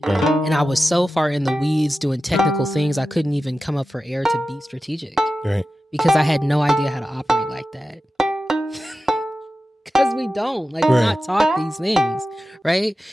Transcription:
Already playing: koto D3, shamisen G4
0.03 shamisen D3 D#3
0.10 shamisen G3
0.15 shamisen A3 A#3
0.22 koto D#3, shamisen D4
0.26 shamisen D#4
1.48 shamisen G4
2.34 koto G3
2.39 shamisen G4
4.25 shamisen A#4
5.18 shamisen A4
5.99 shamisen A4
6.08 shamisen G4
6.69 shamisen A4
7.30 shamisen A4
8.20 shamisen G4
8.50 shamisen D#4
9.08 shamisen A4
9.95 shamisen G4
10.82 shamisen D#4
11.40 shamisen G4
11.96 shamisen G4

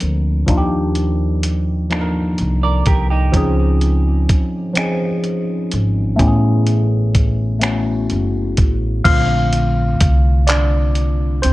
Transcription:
Already playing: tine electric piano F3 A#3 C4 D4 A#4
0.00 upright bass D2, closed hi-hat
0.46 upright bass D#2, tine electric piano F3 A#3 D4 D#4, kick, closed hi-hat
0.51 tine electric piano F4
0.57 tine electric piano G4
0.95 closed hi-hat
1.43 closed hi-hat
1.89 tine electric piano F3 A#3 D4 D#4, finger snap, closed hi-hat
1.94 tine electric piano A4
2.01 tine electric piano A#4
2.38 upright bass C2, closed hi-hat
2.63 clean electric guitar A#4 D5
2.86 upright bass C2, clean electric guitar G4 A#4, kick, closed hi-hat
3.10 clean electric guitar D#4 G4
3.32 upright bass C#2, tine electric piano F3 C4 C#4 D#4, kick, closed hi-hat
3.37 tine electric piano G#4
3.81 closed hi-hat
4.29 kick, closed hi-hat
4.74 tine electric piano F3 C4 C#4 D#4, finger snap, closed hi-hat
4.79 tine electric piano G#4
5.24 closed hi-hat
5.71 upright bass G#1, closed hi-hat
6.16 tine electric piano A3 B3 C#4 E4, kick, closed hi-hat
6.20 upright bass A1, tine electric piano G4
6.27 tine electric piano G#4
6.66 closed hi-hat
7.15 kick, closed hi-hat
7.59 tine electric piano A3 B3 C#4 E4, finger snap, closed hi-hat
7.64 tine electric piano F#4
8.10 upright bass F#1, closed hi-hat
8.57 upright bass A1, kick, closed hi-hat
9.04 upright bass A#1, tine electric piano D3 A3 C4 F4 F5, kick, closed hi-hat, crash
9.53 closed hi-hat
10.00 upright bass C2, kick, closed hi-hat
10.47 tine electric piano D4 D5, clap, closed hi-hat
10.95 closed hi-hat
11.42 upright bass D2, tine electric piano C4 C5, closed hi-hat

